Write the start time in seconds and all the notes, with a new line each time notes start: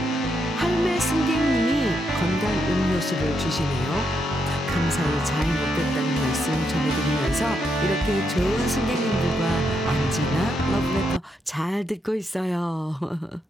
Already playing: A2 E3 A3 C4
0.23 A1 E3 B3
0.60 A1 A3 B3
0.97 A1 A2 E3 A3 C4
1.34 A1 A3 E4
1.71 A1 E4
2.08 G1 C4 D4
2.45 F#1 F#2 C#3 F#3 D#4
2.83 F#3
3.20 F#1 C#3
3.57 F#1 F#3
3.93 F#1 F#2 C#3 F#3 A3
4.31 F#1 F#3
4.67 F#1 B3 C#4
5.05 C#2 A3
5.40 D2 D3 A3 D4, kick, open hi-hat
5.45 D4
5.78 F#3 C4, open hi-hat
6.15 D2 D3 B3, open hi-hat
6.52 D2 F#3, open hi-hat
6.70 C4
6.89 D2 D3 A3 D4, open hi-hat
7.24 D2 F#3 E4, kick, open hi-hat
7.61 D2 D4, open hi-hat
8.00 G2 A3, kick, open hi-hat
8.36 F1 F2 C3 A3, kick, snare
8.41 F3
8.58 snare
8.74 F3
8.94 snare
9.12 F1 C3, high tom
9.49 F1 F3, high tom
9.68 mid tom
9.85 F1 F2 C3 F3 A3
10.04 mid tom
10.22 F1 F3, mid tom
10.58 F1 C4, mid tom
10.78 floor tom
10.96 A1 A3, floor tom
11.14 floor tom